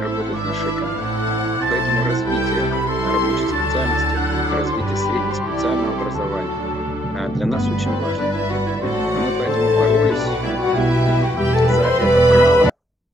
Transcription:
Already playing: A1 A2 C4 E4 A4 C5
0.02 E5 E6
0.19 F#5 F#6
0.34 G#1 G#2 D4 E4 B4 D5 E5 E6
0.83 F5 F6
0.97 A1 A2 C4 E4 A4 F#5 F#6
1.60 B1 B2 C4 E4 A4 C5 A5 A6
2.09 F#5 F#6
2.24 C2 C3 G3 E4 G4 A4 B4 G5 G6
2.56 A3 G4
2.72 B5
2.87 G3 E4 A4 C6
3.19 A3 G4
3.51 D2 D3 F#3 D4 F#4 A4 A5 A6
3.84 A3 E4 F#4
4.14 F#3 D4 A4 F#5 F#6
4.48 A3 F#4 D5 D6
4.64 C5 C6
4.80 G1 G2 G3 D4 G4 B4 B5
5.13 F#3 G3 G4
5.30 C5 C6
5.46 C2 C3 E3 E4 A4 D5 D6
5.80 A3 E4
5.98 C5 C6
6.14 D2 D3 F#3 D4 F#4 A4 A5
6.23 D3
6.31 D3
6.40 D3
6.48 A3 F#4
6.56 D3
6.64 D3
6.72 D3
6.80 D3
6.88 D3
6.95 D3
7.04 D3
7.11 D3
7.17 D3 A3 F#4
7.27 D3
7.35 D3
7.43 D3
7.51 G1 G2 D3 B3 B4 D5
7.84 D3 B3 C4 C5
8.01 E4 E5
8.16 G1 G2 D3 B3 D4 D5
8.33 E4 E5
8.49 D3 B3 F#4 F#5
8.66 E4 E5
8.81 A1 A2 D3 C4 F#4 A4 C5 F#5
9.15 D3 C4 D5
9.46 A1 A2 D3 C4 A4 C5 A5
9.79 D3 C4 E5
10.10 B1 B2 G3 B3 D4 B4 D5 G5
10.27 F#4 F#5
10.43 G3 B3 E4 E5
10.58 F#4 F#5
10.74 B1 B2 G3 B3 E4 G4 E5
11.07 G3 B3
11.22 F#4 F#5
11.37 E1 E2 G3 G4 B4 E5 G5
11.53 A4 A5
11.68 G3 B4 B5
11.83 C5 C6
11.99 E1 E2 G3 B4 D5 B5
12.30 G3 E5
12.63 D2 D3 F#3 A3 D4 D5 F#5

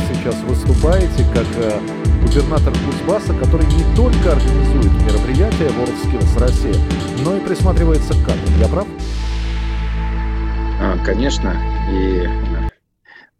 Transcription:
Already playing: E3 A3 E4 A4 E5
0.06 mid tom
0.14 D4, snare, closed hi-hat
0.31 closed hi-hat
0.49 kick, closed hi-hat
0.57 G4
0.66 A1, kick, closed hi-hat
0.69 closed hi-hat
0.71 closed hi-hat
0.74 closed hi-hat, mid tom
0.76 closed hi-hat
0.78 closed hi-hat
0.81 closed hi-hat
0.83 closed hi-hat, mid tom
0.92 kick, tambourine
1.00 G1, closed hi-hat
1.18 kick, closed hi-hat, tambourine
1.35 snare, closed hi-hat
1.45 mid tom, tambourine
1.53 closed hi-hat
1.62 tambourine
1.70 closed hi-hat
1.88 closed hi-hat
2.05 A1, kick, closed hi-hat
2.14 mid tom
2.22 mid tom
2.27 closed hi-hat
2.31 tambourine
2.39 G1, closed hi-hat
2.57 kick, closed hi-hat, tambourine
2.74 snare, closed hi-hat
2.83 mid tom
2.92 snare, closed hi-hat
3.09 closed hi-hat
3.26 kick, closed hi-hat
3.43 A1 A4, kick, closed hi-hat
3.53 mid tom
3.61 closed hi-hat, mid tom
3.70 kick, tambourine
3.78 closed hi-hat
3.96 kick, closed hi-hat, tambourine
4.13 snare, closed hi-hat
4.22 mid tom, tambourine
4.30 closed hi-hat
4.39 tambourine
4.48 closed hi-hat
4.65 closed hi-hat
4.82 A1, kick, closed hi-hat
4.92 mid tom
5.00 closed hi-hat, mid tom
5.09 tambourine
5.17 G1, closed hi-hat
5.34 kick, closed hi-hat, tambourine
5.52 snare, closed hi-hat
5.61 mid tom
5.69 snare, closed hi-hat
5.86 closed hi-hat
6.04 kick, closed hi-hat
6.21 A1, kick, closed hi-hat
6.30 mid tom
6.38 closed hi-hat, mid tom
6.48 kick, tambourine
6.55 G1, closed hi-hat
6.73 kick, closed hi-hat, tambourine
6.91 snare, closed hi-hat
7.00 mid tom, tambourine
7.08 closed hi-hat
7.17 tambourine
7.25 closed hi-hat
7.47 closed hi-hat
7.60 A1, kick, closed hi-hat
7.69 mid tom
7.77 closed hi-hat, mid tom
7.94 G1, closed hi-hat
8.12 kick, closed hi-hat, tambourine
8.29 snare, closed hi-hat
8.38 mid tom
8.46 D2, snare, closed hi-hat
8.49 snare
8.52 snare
8.56 snare
8.58 snare
8.61 snare, closed hi-hat
8.81 closed hi-hat
8.98 A1 E3, closed hi-hat, downlifter
9.10 A3 A4
9.16 closed hi-hat
9.19 closed hi-hat
9.21 closed hi-hat
9.26 E4, closed hi-hat
9.28 closed hi-hat
9.31 closed hi-hat
9.33 closed hi-hat
9.50 closed hi-hat
9.68 closed hi-hat
9.85 closed hi-hat
10.02 closed hi-hat
10.20 closed hi-hat
10.37 closed hi-hat
10.54 closed hi-hat
10.72 closed hi-hat
10.89 closed hi-hat
11.07 closed hi-hat
11.24 closed hi-hat
11.41 closed hi-hat
11.59 closed hi-hat
11.76 closed hi-hat
11.93 closed hi-hat
12.11 closed hi-hat
12.28 closed hi-hat
12.45 closed hi-hat
12.63 closed hi-hat

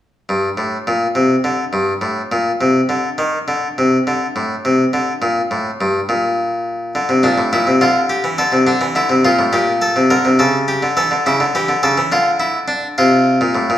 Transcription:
0.29 G2
0.57 A2
0.87 A#2
1.15 C3
1.44 D3
1.73 G2
2.01 A2
2.32 A#2
2.61 C3
2.89 D3
3.18 D#3
3.48 D3
3.78 C3
4.07 D3
4.36 A2
4.65 C3
4.93 D3
5.22 A#2
5.51 A2
5.81 G2
6.09 A#2
6.95 D3
7.09 C3
7.23 A#2 D4
7.38 A2
7.53 A#2 E4
7.67 C3
7.81 D3 F4
8.10 G4
8.24 E3
8.38 D3 A4
8.52 C3
8.67 D3 D4
8.81 E3
8.95 D3 E4
9.09 C3
9.25 A#2 F4
9.39 A2
9.53 A#2 G4
9.82 A4
9.96 C3
10.10 D3 A#4
10.25 C3
10.39 C#3 A4
10.68 G4
10.82 D3
10.97 E3 A4
11.11 D3
11.26 C#3 E4
11.40 D3
11.55 E3 G4
11.69 D3
11.83 C#3 A4
11.98 E3
12.12 D3 F4
12.40 E4
12.68 D4
12.98 C3 F4
13.41 A#2
13.55 A2
13.70 A#2

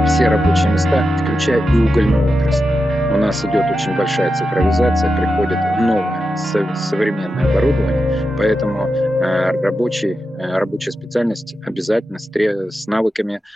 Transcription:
Already playing: D#2 D#3 F#3 C#4 D#4 F4 A#4 C#5 F#5
0.04 C#4
0.24 F#3
0.44 F2 F4
0.65 C#4
0.85 D#3 F4
1.05 F#3
1.26 C#4
1.47 F#3
1.67 C#2 F4
1.87 C#4
2.04 C3 C4
2.08 C2 D#3 A#4 D5
2.27 A#3
2.48 D4 D5
2.68 D#3
2.89 A#3
3.10 D#3
3.32 C3 F5
3.53 A#3
3.74 D4 G5
3.96 D#3
4.17 A#3 G5
4.39 D#3
4.57 D#3 C#4 F#5
4.61 D#2 F#3 D#4
4.66 D#5
4.82 C#4
5.04 F4
5.27 F#3
5.50 F#2 C#4
5.74 F#3
5.97 D#3
6.21 C#4
6.44 F4
6.68 F#3
6.93 C#2 C#4
7.17 F#3
7.34 C3
7.38 C3 C4
7.43 C2 D#3 A#4 C5
7.48 A#3 D4 D5

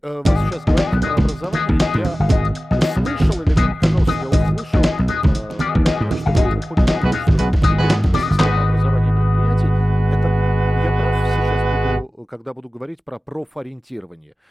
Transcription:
0.25 G#1 B3 F#4 G#4 D#5, kick, closed hi-hat, low conga
0.41 high conga
0.52 muted clean electric guitar stroke, closed hi-hat
0.67 D#2 B3 F#4 G#4 D#5, kick, snare
0.77 B3 F#4 G#4 D#5, snare, closed hi-hat
0.92 B1, muted clean electric guitar stroke
1.02 B3 F#4 G#4 D#5, closed hi-hat, low conga
1.17 C#2, muted clean electric guitar stroke, kick, snare, high conga
1.29 closed hi-hat
1.44 muted clean electric guitar stroke, snare, muted conga
1.53 B3 F#4 G#4 D#5, muted slap bass stroke, closed hi-hat, high conga
1.69 D#2, muted clean electric guitar stroke, kick
1.80 B3 F#4 G#4 D#5, snare, closed hi-hat
1.94 G#2, muted conga
2.05 muted clean electric guitar stroke, open hi-hat, high conga, low conga
2.20 G1 B3 F#4 G#4 F5
2.29 G#1 B3 F#4 G#4 D#5, kick, closed hi-hat, muted conga, low conga
2.45 muted conga, high conga
2.55 muted clean electric guitar stroke, closed hi-hat
2.71 B1 B3 F#4 G#4 D#5, snare
2.81 B3 F#4 G#4 D#5, snare, closed hi-hat, muted conga
2.96 B1, muted clean electric guitar stroke, muted conga
3.05 B3 F#4 G#4 F5, closed hi-hat, low conga
3.20 G#1, muted clean electric guitar stroke, kick, snare, high conga
3.31 muted clean electric guitar stroke, closed hi-hat, muted conga
3.47 muted slap bass stroke, muted clean electric guitar stroke, kick, snare
3.56 B1 B3 F#4 G#4 D#5, kick, closed hi-hat, high conga
3.72 muted clean electric guitar stroke
3.82 G#1, snare, closed hi-hat, muted conga
3.97 muted clean electric guitar stroke, kick, snare
4.07 B3 F#4 G#4 D#5, snare, open hi-hat, high conga, low conga
4.23 muted clean electric guitar stroke
4.32 G#1 B3 F#4 G#4 D#5, kick, closed hi-hat, muted conga, low conga
4.48 high conga
4.58 muted clean electric guitar stroke, closed hi-hat
4.73 D#2 B3 F#4 G#4 D#5, kick, snare
4.83 B3 F#4 G#4 D#5, snare, closed hi-hat, muted conga
4.98 B1, muted clean electric guitar stroke, muted conga
5.08 B3 F#4 G#4 D#5, closed hi-hat, low conga
5.23 C#2, muted clean electric guitar stroke, kick, snare, high conga
5.35 closed hi-hat, muted conga
5.49 muted clean electric guitar stroke, snare, muted conga
5.59 B3 F#4 G#4 D#5, muted slap bass stroke, closed hi-hat, high conga
5.75 D#2, muted clean electric guitar stroke, kick
5.85 B3 F#4 G#4 D#5, snare, closed hi-hat, muted conga
6.01 G#2
6.11 muted clean electric guitar stroke, open hi-hat, high conga, low conga
6.26 G1 B3 F#4 G#4 F5
6.35 G#1 B3 F#4 G#4 D#5, kick, closed hi-hat, muted conga, low conga
6.51 high conga
6.62 muted clean electric guitar stroke, closed hi-hat
6.77 B1 B3 F#4 G#4 D#5, kick, snare
6.87 B3 F#4 G#4 D#5, snare, closed hi-hat, muted conga
7.02 B1 G#3 B3 F#4 B4, muted clean electric guitar stroke, muted conga
7.12 B3 F#4 G#4 F5, closed hi-hat, low conga
7.27 G#1, muted clean electric guitar stroke, kick, snare, high conga
7.38 B1 G#3 B3 F#4 B4, muted clean electric guitar stroke, closed hi-hat, muted conga
7.53 muted clean electric guitar stroke, kick, snare, muted conga
7.62 G#1 B3 F#4 G#4 D#5, kick, closed hi-hat, high conga
7.79 G#1 G#3 B3 F#4 B4, muted clean electric guitar stroke
7.89 G#2, snare, closed hi-hat
8.04 F#2, muted clean electric guitar stroke, kick, snare, muted conga
8.13 B3 F#4 G#4 D#5, snare, open hi-hat, high conga, low conga
8.30 G1, muted clean electric guitar stroke
8.38 G#1 G#3 B3 D#4 F#4 B4, snare, clap, high conga
8.43 D#5

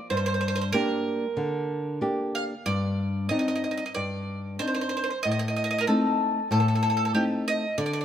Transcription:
0.10 G2 C5
0.17 C5
0.26 C5
0.34 C5
0.41 C5
0.48 C5
0.56 C5
0.61 C5
0.72 A#3 D4 G4 A#4
1.37 D3
2.01 A#3 D4 G4
2.35 F5
2.66 G2 D5
3.29 C4 D4 D#4 D#5
3.39 D#5
3.48 D#5
3.56 D#5
3.64 D#5
3.71 D#5
3.77 D#5
3.86 D#5
3.95 G2 D5
4.59 C4 D4 D#4 C5
4.67 C5
4.74 C5
4.81 C5
4.89 C5
4.97 C5
5.04 C5
5.10 C5
5.23 A2 D#5
5.31 D#5
5.39 D#5
5.48 D#5
5.56 D#5
5.64 D#5
5.71 D#5
5.78 A#4 D#5
5.87 A3 C4 D#4 A4
6.51 A2 A4
6.60 A4
6.68 A4
6.75 A4
6.83 A4
6.90 A4
6.97 A4
7.05 A4
7.14 A3 C4 D#4 G4
7.48 D#5
7.78 D3 D5
7.86 D5
7.93 D5
8.01 D5

